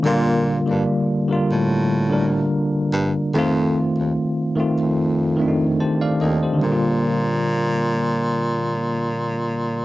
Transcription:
X:1
M:4/4
L:1/16
Q:"Swing 16ths" 1/4=73
K:Bb
V:1 name="Tine electric piano"
z16 | z12 [Gca] [Adf] [Ae] [Gc]- | [Gc] z12 z3 |]
V:2 name="Tine electric piano"
[D,G,B,F]2 z [D,G,B,D]2 z [D,G,FB]3 z [D,G,DB]4 z2 | [E,A,CF]4 z2 [E,A,CF]3 z [E,A,CDE]4 z2 | [D,G,B,F]16 |]
V:3 name="Baritone saxophone" clef=bass
B,,3 G,, z3 A,,4- A,, z2 G,, z | F,,3 E,, z3 F,,4- F,, z2 E,, z | B,,16 |]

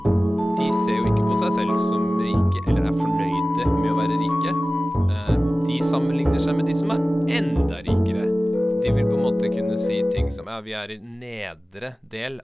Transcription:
X:1
M:4/4
L:1/16
Q:"Swing 16ths" 1/4=92
K:F#m
V:1 name="Vibraphone"
z2 a2 b3 b3 c'6 | z2 a2 b3 b3 c'2 b2 z2 | z16 | z2 A2 B3 B3 c2 B2 z2 |]
V:2 name="Tine electric piano"
[F,A,EG]3 [F,A,EG]3 [F,A,EG]4 [F,A,EG]4- [F,A,EG] z | [E,CDA]6 [E,CDA]6- [E,CDA] z3 | [E,CDA]3 [E,CDA]3 [E,CDA]4 [E,CDA]4- [E,CDA] z | [F,A,EA]6 [F,A,EG]6- [F,A,EG] z3 |]
V:3 name="Double bass" clef=bass
F,,,3 z3 A,,,2 z6 F,,,2 | B,,,3 z3 C,,2 z6 F,,,2 | B,,,3 z3 C,,2 z6 C,,2 | F,,,3 z3 A,,,2 z6 C,,2 |]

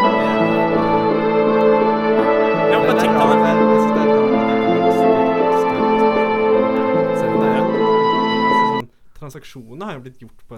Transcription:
X:1
M:6/8
L:1/8
Q:3/8=56
K:Ddor
V:1 name="Violin section"
z6 | z6 | z6 | z3 b3 |]
V:2 name="Violin section"
e2 d c2 d | e2 d c2 d | f2 e d3 | c3 b3 |]
V:3 name="Viola section"
[DA]6- | [DA]6 | [CA]6- | [CA]4- [CA] z |]
V:4 name="Felt piano"
A,, E, A, A A, A | A,, E, A, A A, A | A,, F, A, A A, A | A,, E, A, A A, A |]
V:5 name="Cello section" clef=bass
A,,6- | A,,6 | A,,6- | A,,4- A,, z |]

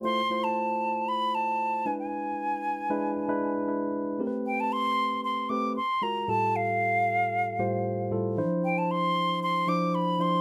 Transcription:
X:1
M:4/4
L:1/16
Q:1/4=115
K:Flyd
V:1 name="Flute"
c'3 a4- a b2 a4 ^g g- | ^g12 z4 | z2 g a c'4 c'2 d'2 c'2 ^a2 | a2 f12 z2 |
z2 g a c'4 c'2 d'2 b2 c'2 |]
V:2 name="Tine electric piano"
[A,EFc] z [A,EFc]4- [A,EFc] z6 z [^G,DEB]2- | [^G,DEB]4 z2 [G,DEB]2 z [G,DEB]2 z [G,DEB]3 z | [A,CG_B=B]4- [A,CG_B=B] z4 z [A,CGB]2 z2 [^G,^E^F^A] z | [A,,G,FGA]4- [A,,G,FGA] z4 z [A,,G,FGc]3 z [A,,G,EFA] z |
[E,F,DEc]4- [E,F,DEc] z4 z [F,DEc]3 z [F,DEc] z |]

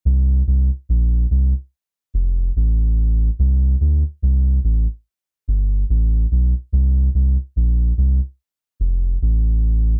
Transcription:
X:1
M:4/4
L:1/16
Q:"Swing 16ths" 1/4=72
K:Bb
V:1 name="Sub bass" clef=bass
C,,2 C,, z B,,,2 C,, z3 F,,,2 A,,,4 | C,,2 D,, z C,,2 A,,, z3 G,,,2 A,,,2 =B,,, z | C,,2 C,, z B,,,2 C,, z3 F,,,2 A,,,4 |]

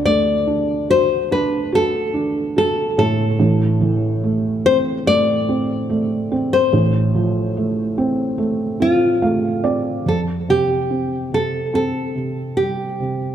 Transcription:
X:1
M:4/4
L:1/16
Q:1/4=72
K:Flyd
V:1 name="Nylon-string guitar"
d4 c2 B2 A4 A2 A2- | A4 z2 c2 d6- d c- | c8- c2 F6 | A2 G4 A2 A4 G4 |]
V:2 name="Felt piano"
[D,,D,A,]2 D2 ^F2 D2 F2 D2 F2 [A,,A,]2 | [A,,,A,,]2 E,2 A,2 C2 A,2 C2 A,2 C2 | [A,,,A,,]2 F,2 A,2 C2 A,2 C2 [A,f]2 [Cd]2 | F,,2 C,2 C2 C,2 C2 C,2 G,2 C,2 |]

